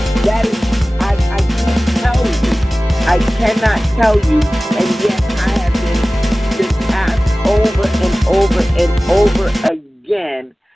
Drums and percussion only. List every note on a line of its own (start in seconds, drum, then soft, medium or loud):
0.06 closed hi-hat medium
0.15 snare soft
0.24 snare loud
0.24 closed hi-hat loud
0.34 snare soft
0.43 snare loud
0.43 closed hi-hat medium
0.52 snare loud
0.52 closed hi-hat medium
0.62 snare loud
0.62 closed hi-hat medium
0.72 snare loud
0.72 closed hi-hat medium
0.81 kick medium
0.81 closed hi-hat medium
1.01 snare loud
1.01 closed hi-hat medium
1.10 kick loud
1.19 kick loud
1.19 closed hi-hat medium
1.38 kick loud
1.38 closed hi-hat medium
1.49 snare soft
1.58 closed hi-hat medium
1.67 snare medium
1.76 snare loud
1.76 closed hi-hat medium
1.87 snare loud
1.87 closed hi-hat medium
1.96 snare loud
1.96 closed hi-hat medium
2.05 kick medium
2.14 kick loud
2.14 closed hi-hat medium
2.24 snare medium
2.33 closed hi-hat medium
2.43 snare medium
2.52 snare loud
2.52 closed hi-hat medium
2.63 kick medium
2.71 closed hi-hat medium
2.90 kick loud
2.90 open hi-hat medium
3.00 snare soft
3.09 closed hi-hat medium
3.20 snare soft
3.28 snare loud
3.28 closed hi-hat medium
3.39 snare soft
3.46 snare soft
3.46 closed hi-hat medium
3.56 snare soft
3.65 kick loud
3.65 closed hi-hat medium
3.76 snare medium
3.84 kick loud
3.84 closed hi-hat medium
4.03 snare loud
4.03 closed hi-hat loud
4.14 kick medium
4.23 kick medium
4.23 closed hi-hat medium
4.41 kick loud
4.41 closed hi-hat medium
4.52 snare soft
4.61 closed hi-hat medium
4.71 snare medium
4.79 snare medium
4.79 closed hi-hat medium
4.85 snare medium
4.85 closed hi-hat medium
4.90 snare loud
4.90 closed hi-hat medium
4.99 snare medium
4.99 closed hi-hat medium
5.09 snare soft
5.18 kick loud
5.18 closed hi-hat medium
5.29 snare soft
5.37 closed hi-hat medium
5.47 snare soft
5.56 snare loud
5.56 closed hi-hat medium
5.67 kick loud
5.74 snare loud
5.74 closed hi-hat medium
5.85 snare soft
5.94 snare soft
5.94 closed hi-hat medium
6.03 snare loud
6.03 closed hi-hat medium
6.13 snare soft
6.23 snare soft
6.23 closed hi-hat medium
6.31 snare loud
6.31 closed hi-hat medium
6.42 snare soft
6.51 snare medium
6.51 closed hi-hat medium
6.62 snare soft
6.70 kick loud
6.70 closed hi-hat medium
6.80 snare soft
6.89 snare loud
6.89 closed hi-hat medium
7.07 snare loud
7.07 closed hi-hat medium
7.17 kick medium
7.26 kick medium
7.26 closed hi-hat medium
7.45 snare loud
7.45 closed hi-hat medium
7.57 kick medium
7.64 snare loud
7.64 closed hi-hat medium
7.75 kick medium
7.83 snare loud
7.83 closed hi-hat medium
7.93 snare loud
7.93 closed hi-hat medium
8.03 snare loud
8.03 closed hi-hat medium
8.12 snare loud
8.12 closed hi-hat medium
8.22 kick loud
8.22 closed hi-hat medium
8.32 snare soft
8.41 closed hi-hat medium
8.51 snare medium
8.59 snare loud
8.59 closed hi-hat medium
8.69 kick loud
8.79 closed hi-hat medium
8.98 kick loud
8.98 open hi-hat medium
9.07 snare soft
9.17 closed hi-hat medium
9.25 snare soft
9.35 snare loud
9.35 closed hi-hat medium
9.46 snare soft
9.54 snare soft
9.54 closed hi-hat medium
9.65 snare soft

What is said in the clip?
That is I I can't tell you I cannot tell you. And yes, I have been been asked over and over and over again